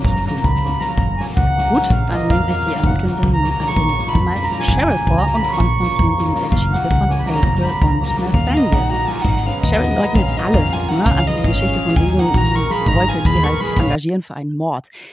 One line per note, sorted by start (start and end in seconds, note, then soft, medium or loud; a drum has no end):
0.04 0.28 F#1 loud
0.04 0.24 A#5 medium
0.04 kick loud
0.16 snare soft
0.26 0.41 A#3 medium
0.26 0.41 C#4 medium
0.26 0.42 F#4 medium
0.26 0.42 A#4 medium
0.26 0.43 A#5 medium
0.26 snare soft
0.36 snare soft
0.44 0.76 C#2 medium
0.44 0.82 B5 medium
0.44 kick loud
0.56 snare soft
0.64 0.78 A#3 medium
0.64 0.79 C#4 medium
0.64 0.79 F#4 medium
0.64 0.79 A#4 medium
0.64 snare soft
0.80 0.95 A#3 medium
0.80 0.95 C#4 medium
0.80 0.96 F#4 medium
0.80 0.96 A#4 medium
0.80 1.20 A#5 medium
0.80 snare soft
0.97 1.21 F#1 medium
0.97 kick loud
1.17 1.34 A#3 medium
1.17 1.34 C#4 medium
1.17 1.35 F#4 medium
1.17 1.26 G#5 medium
1.17 snare soft
1.22 1.35 A#4 medium
1.36 1.70 C#2 medium
1.36 1.92 F#5 medium
1.36 kick loud
1.57 1.71 A#3 medium
1.57 1.71 C#4 medium
1.57 1.71 F#4 medium
1.57 1.72 A#4 medium
1.57 snare soft
1.74 1.88 A#3 medium
1.74 1.88 C#4 medium
1.74 1.89 F#4 medium
1.74 1.89 A#4 medium
1.74 snare soft
1.82 snare soft
1.90 2.14 A#1 loud
1.90 2.14 F5 medium
1.90 kick loud
2.13 2.27 A#3 medium
2.13 2.27 C#4 medium
2.13 2.28 F4 medium
2.13 2.28 A#4 medium
2.13 2.32 D#5 medium
2.13 snare soft
2.29 2.62 F2 medium
2.29 2.85 F5 medium
2.29 kick loud
2.49 2.64 A#3 medium
2.49 2.64 C#4 medium
2.49 2.64 F4 medium
2.49 2.65 A#4 medium
2.49 snare soft
2.66 2.80 A#3 medium
2.66 2.80 C#4 medium
2.66 2.81 F4 medium
2.66 2.81 A#4 medium
2.66 snare soft
2.75 snare soft
2.84 3.07 F#1 loud
2.84 3.05 F#5 medium
2.84 kick loud
3.05 3.19 A#3 medium
3.05 3.20 C#4 medium
3.05 3.20 F#4 medium
3.05 3.21 A#4 medium
3.05 snare soft
3.22 3.55 C#2 loud
3.22 kick loud
3.33 3.49 A#5 loud
3.42 3.56 A#3 medium
3.42 3.56 C#4 medium
3.42 3.57 F#4 medium
3.42 3.57 A#4 medium
3.42 snare soft
3.51 3.68 A#5 loud
3.60 3.73 A#3 medium
3.60 3.74 C#4 medium
3.60 3.74 F#4 medium
3.60 3.74 A#4 medium
3.60 snare soft
3.68 4.08 C#6 loud
3.68 snare soft
3.76 4.00 A#1 loud
3.76 kick medium
3.88 snare soft
3.97 4.12 A#3 medium
3.97 4.12 C#4 medium
3.97 4.13 F4 medium
3.97 4.13 A#4 medium
3.97 snare soft
4.06 4.45 B5 loud
4.06 snare soft
4.15 4.47 F2 medium
4.15 kick medium
4.34 4.48 A#3 medium
4.34 4.49 C#4 medium
4.34 4.49 F4 medium
4.34 4.49 A#4 medium
4.34 snare soft
4.43 4.59 A#5 loud
4.43 snare soft
4.51 4.65 A#3 medium
4.51 4.65 C#4 medium
4.51 4.66 F4 medium
4.51 4.66 A#4 medium
4.51 snare soft
4.59 5.19 G#5 loud
4.59 snare soft
4.68 4.91 F#1 loud
4.68 kick loud
4.89 5.04 A#3 medium
4.89 5.04 C#4 medium
4.89 5.05 F#4 medium
4.89 5.05 A#4 medium
4.89 snare soft
5.07 5.39 C#2 medium
5.07 kick loud
5.18 5.36 A#5 loud
5.27 5.41 A#3 medium
5.27 5.41 C#4 medium
5.27 5.41 F#4 medium
5.27 5.42 A#4 medium
5.27 snare soft
5.35 5.53 B5 loud
5.42 5.56 A#3 medium
5.42 5.57 C#4 medium
5.42 5.57 F#4 medium
5.42 5.58 A#4 medium
5.42 snare soft
5.53 6.07 C#6 loud
5.53 snare soft
5.60 5.84 A#1 loud
5.60 kick medium
5.81 5.96 A#3 medium
5.81 5.96 C#4 medium
5.81 5.97 F4 medium
5.81 5.97 A#4 medium
5.81 snare soft
5.99 6.31 F2 medium
5.99 kick medium
6.08 6.26 C#6 medium
6.18 6.32 A#3 medium
6.18 6.32 C#4 medium
6.18 6.32 F4 medium
6.18 6.33 A#4 medium
6.18 snare soft
6.34 6.48 A#3 medium
6.34 6.49 C#4 medium
6.34 6.49 F4 medium
6.34 6.49 A#4 medium
6.34 snare soft
6.44 snare soft
6.50 6.75 F#1 loud
6.50 6.73 F5 medium
6.50 kick loud
6.72 6.87 A#3 medium
6.72 6.88 C#4 medium
6.72 6.88 F#4 medium
6.72 6.88 A#4 medium
6.72 7.11 F#5 medium
6.72 snare soft
6.91 7.23 C#2 loud
6.91 kick medium
7.09 7.23 A#3 medium
7.09 7.24 C#4 medium
7.09 7.24 F#4 medium
7.09 7.24 A#4 medium
7.09 7.21 G#5 medium
7.09 snare soft
7.19 7.26 B5 medium
7.26 7.40 A#3 medium
7.26 7.40 C#4 medium
7.26 7.40 F#4 medium
7.26 7.41 A#4 medium
7.26 7.66 A#5 medium
7.26 snare soft
7.35 snare soft
7.43 7.66 F#1 loud
7.43 kick loud
7.55 snare soft
7.63 7.78 A#3 medium
7.63 7.78 C#4 medium
7.63 7.79 F#4 medium
7.63 7.79 A#4 medium
7.63 7.82 B5 medium
7.63 snare soft
7.80 8.13 C#2 medium
7.80 7.99 A#5 medium
7.80 kick loud
8.01 8.14 A#3 medium
8.01 8.14 C#4 medium
8.01 8.15 F#4 medium
8.01 8.16 A#4 medium
8.01 8.16 A#5 medium
8.01 snare soft
8.09 snare soft
8.17 8.31 A#3 medium
8.17 8.31 C#4 medium
8.17 8.32 F#4 medium
8.17 8.32 A#4 medium
8.17 snare soft
8.25 snare soft
8.32 8.57 D#2 loud
8.32 8.53 A#3 medium
8.32 8.59 F5 medium
8.32 kick medium
8.45 snare soft
8.54 8.69 A#3 medium
8.54 8.72 B3 medium
8.54 8.70 D#4 medium
8.54 8.70 F#4 medium
8.54 8.70 A#4 medium
8.54 8.75 D#5 medium
8.54 snare soft
8.72 9.03 A#1 medium
8.72 8.92 D#4 medium
8.72 8.91 F#5 loud
8.72 kick loud
8.83 snare soft
8.90 9.05 A#3 medium
8.90 9.05 D#4 medium
8.90 9.07 F#4 medium
8.90 9.06 F#4 medium
8.90 9.06 A#4 medium
8.90 9.09 A#5 medium
8.90 snare soft
9.07 9.21 A#3 medium
9.07 9.22 D#4 medium
9.07 9.24 F4 medium
9.07 9.22 F#4 medium
9.07 9.23 A#4 medium
9.07 9.23 G#5 medium
9.07 snare soft
9.21 9.48 G#1 medium
9.21 9.45 D#4 medium
9.21 9.48 F#5 medium
9.21 kick loud
9.37 snare soft
9.46 9.60 B3 medium
9.46 9.63 C#4 medium
9.46 9.61 D#4 medium
9.46 9.61 G#4 medium
9.46 9.61 B4 medium
9.46 9.62 F5 medium
9.46 snare soft
9.62 9.95 D#2 medium
9.62 10.13 B3 medium
9.62 10.16 D#5 medium
9.62 kick loud
9.74 snare soft
9.82 9.96 B3 medium
9.82 9.96 D#4 medium
9.82 9.96 G#4 medium
9.82 9.97 B4 medium
9.82 snare soft
9.99 10.13 B3 medium
9.99 10.13 D#4 medium
9.99 10.13 G#4 medium
9.99 10.14 B4 medium
9.99 snare soft
10.15 10.38 A#1 loud
10.15 10.37 C#4 medium
10.15 10.39 F5 medium
10.15 kick loud
10.27 snare soft
10.36 10.51 A#3 medium
10.36 10.54 B3 medium
10.36 10.51 C#4 medium
10.36 10.51 F4 medium
10.36 10.52 A#4 medium
10.36 10.55 D#5 medium
10.36 snare soft
10.53 10.85 F2 medium
10.53 10.73 C#4 medium
10.53 10.75 F5 loud
10.53 kick medium
10.65 snare soft
10.72 10.87 A#3 medium
10.72 10.87 C#4 medium
10.72 10.89 F4 medium
10.72 10.88 F4 medium
10.72 10.88 A#4 medium
10.72 10.90 G#5 medium
10.72 snare soft
10.88 11.03 A#3 medium
10.88 11.03 C#4 medium
10.88 11.06 D#4 medium
10.88 11.03 F4 medium
10.88 11.04 A#4 medium
10.88 11.04 F#5 medium
10.88 snare soft
11.05 11.29 C#2 loud
11.05 11.25 C#4 medium
11.05 11.29 F5 loud
11.05 kick loud
11.16 snare soft
11.26 11.62 G#3 medium
11.26 11.44 B3 medium
11.26 11.41 C#4 medium
11.26 11.42 F4 medium
11.26 11.42 G#4 medium
11.26 11.47 D#5 medium
11.26 snare soft
11.36 snare soft
11.43 11.75 G#1 medium
11.43 11.96 C#4 medium
11.43 11.99 F5 loud
11.43 kick loud
11.54 snare soft
11.63 11.78 G#3 medium
11.63 11.77 C#4 medium
11.63 11.77 F4 medium
11.63 11.77 G#4 medium
11.72 snare soft
11.79 12.01 G#3 medium
11.79 11.93 C#4 medium
11.79 11.93 F4 medium
11.79 11.94 G#4 medium
11.88 snare soft
11.96 12.19 D#2 medium
11.96 12.14 D#4 medium
11.96 12.20 G#5 medium
11.96 kick loud
12.07 snare soft
12.16 12.31 A#3 medium
12.16 12.34 D#4 medium
12.16 12.31 D#4 medium
12.16 12.31 F#4 medium
12.16 12.32 A#4 medium
12.16 12.39 F#5 medium
12.16 snare soft
12.34 12.66 A#1 medium
12.34 12.54 F#4 medium
12.34 12.57 A#5 loud
12.34 kick loud
12.44 snare soft
12.54 12.67 A#3 medium
12.54 12.67 D#4 medium
12.54 12.67 F#4 medium
12.54 12.70 A#4 medium
12.54 12.68 A#4 medium
12.54 12.73 C#6 medium
12.54 snare soft
12.70 12.83 A#3 medium
12.70 12.84 D#4 medium
12.70 12.84 F#4 medium
12.70 12.86 G#4 medium
12.70 12.84 A#4 medium
12.70 12.90 B5 loud
12.70 snare soft
12.86 13.09 G#1 medium
12.86 13.07 D#4 medium
12.86 13.10 A#5 loud
12.86 kick loud
12.98 snare soft
13.07 13.21 B3 medium
13.07 13.21 D#4 medium
13.07 13.24 F4 medium
13.07 13.21 G#4 medium
13.07 13.22 B4 medium
13.07 13.28 G#5 medium
13.07 snare soft
13.25 13.56 D#2 medium
13.25 13.45 G#4 medium
13.25 13.45 B5 loud
13.25 kick loud
13.35 snare soft
13.43 13.57 B3 medium
13.43 13.57 D#4 medium
13.43 13.57 G#4 medium
13.43 13.60 A#4 medium
13.43 13.57 B4 medium
13.43 13.62 C#6 medium
13.43 snare soft
13.59 13.73 B3 medium
13.59 13.73 D#4 medium
13.59 13.73 G#4 medium
13.59 13.78 G#4 medium
13.59 13.73 B4 medium
13.59 13.80 B5 medium
13.59 snare soft
13.77 13.95 A#1 loud
13.77 13.95 C#4 medium
13.77 13.95 F5 loud
13.77 kick medium
13.86 snare soft